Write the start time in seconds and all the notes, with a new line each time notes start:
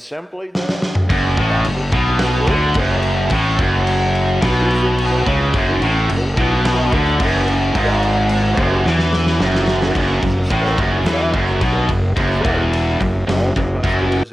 0.55 snare
0.69 snare
0.82 snare
0.95 mid tom
1.10 F#1 F#2, kick, crash
1.37 A1 A2, kick, crash
1.64 F#1 F#2, crash
1.92 B1 B2, kick, crash
2.19 snare, crash
2.47 D2 D3, kick, crash
2.74 F#1 F#2, kick, crash
3.03 crash
3.30 A1 A2, kick, crash
3.58 F#1 F#2, kick, crash
3.87 crash
4.15 crash
4.41 B1 B2, kick, snare, crash
4.71 crash
4.98 crash
5.26 C#2 C#3, kick, crash
5.53 F#1 F#2, kick, crash
5.80 A1 A2, crash
6.08 F#1 F#2, crash
6.37 B1 B2, kick, crash
6.65 snare, crash
6.92 D2 D3, kick, crash
7.19 F#1 F#2, kick, crash
7.34 snare
7.48 crash
7.75 G#1 G#2, kick, crash
8.03 crash
8.29 crash
8.57 F#1 F#2, kick, crash
8.86 E2 E3, snare
8.99 snare
9.13 snare
9.27 snare
9.39 F#1 F#2, snare
9.55 snare
9.68 snare
9.82 snare
9.95 F#1 F#2, kick, crash
10.23 F#1 F#2, kick, ride
10.50 A1 A2, kick, ride
10.65 snare
10.78 F#1 F#2, kick, ride
11.04 E2 E3, snare, ride
11.33 F#1 F#2, kick, ride
11.61 B1 B2, kick, ride
11.88 F#1 F#2, kick, ride
12.16 F#1 F#2, kick, ride
12.42 E1 E2, kick, ride
12.73 ride
13.00 F#1 F#2, kick, ride
13.27 F#1 F#2, snare, ride
13.56 F#1 F#2, kick, ride
13.83 F#1 F#2, kick, ride
14.12 ride